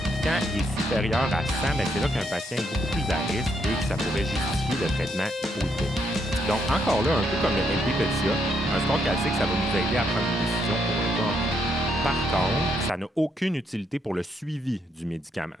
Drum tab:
CC |----------------|x---------------|----------------|----------------|
HH |o-o-o-o---------|o-o-o-o-o-o-o-o-|o---o-o-o-o-o-o-|o-o-o-o-o-o-o-o-|
SD |----o---o-------|----o-------o---|----o-------o---|-o--o-------o---|
T1 |----------o-----|----------------|----------------|----------------|
T2 |------------o---|----------------|----------------|----------------|
FT |--------------o-|----------------|----------------|----------------|
BD |o-o---o---------|o-o---o-------o-|o-o---o-o-o---o-|o-o---o-------o-|

CC |----------------|----------------|----------------|----------------|
HH |o-o-o-o-o-o-----|----------------|----------------|----------------|
SD |----o-------o---|----------------|----------------|----------------|
T1 |----------------|----------------|----------------|----------------|
T2 |----------------|----------------|----------------|----------------|
FT |--------------o-|----------------|----------------|----------------|
BD |o-o---o---o-----|----------------|----------------|----------------|

CC |----------------|
HH |----------------|
SD |----------------|
T1 |----------------|
T2 |----------------|
FT |----------------|
BD |----------------|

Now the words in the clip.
Puis quand il est supérieur à 100, ben, c'est là qu'un patient est beaucoup plus à risque et que ça pourrait justifier le traitement hypolipémien. Donc, encore là, un peu comme le LP petit A, un score calcique, ça va nous aider à prendre une décision pour un cas ambigu. Par contre, ça n'a aucune utilité pour le suivi du médicament.